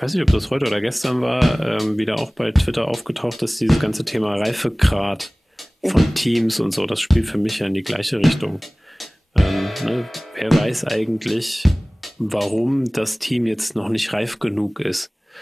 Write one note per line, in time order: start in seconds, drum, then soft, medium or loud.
0.28 kick medium
0.28 closed hi-hat medium
0.66 closed hi-hat medium
1.04 closed hi-hat medium
1.42 kick medium
1.42 snare medium
1.42 closed hi-hat medium
1.79 closed hi-hat medium
2.17 closed hi-hat soft
2.56 kick medium
2.56 closed hi-hat medium
2.94 closed hi-hat medium
3.31 closed hi-hat medium
3.69 kick medium
3.69 snare medium
3.69 closed hi-hat medium
4.07 closed hi-hat soft
4.45 closed hi-hat soft
4.83 kick medium
4.83 closed hi-hat medium
5.21 closed hi-hat soft
5.59 closed hi-hat soft
5.97 kick medium
5.97 snare medium
5.97 closed hi-hat medium
6.35 closed hi-hat medium
6.73 closed hi-hat soft
7.11 kick medium
7.11 closed hi-hat medium
7.49 closed hi-hat medium
7.86 closed hi-hat medium
8.24 snare medium
8.24 closed hi-hat medium
8.62 closed hi-hat medium
9.00 closed hi-hat medium
9.38 kick medium
9.38 crash medium
9.76 closed hi-hat medium
10.14 closed hi-hat medium
10.51 snare medium
10.51 closed hi-hat medium
10.90 closed hi-hat medium
11.27 closed hi-hat soft
11.65 kick medium
11.65 closed hi-hat medium
12.03 closed hi-hat medium
12.41 closed hi-hat medium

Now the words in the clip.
weiß nicht, ob das heute oder gestern war, ähm, wieder auch bei Twitter aufgetaucht ist, dieses ganze Thema Reifegrad von mhm. Teams und so, das spielt für mich ja in die gleiche Richtung. Ähm, ne, wer weiß eigentlich, warum das Team jetzt noch nicht reif genug ist.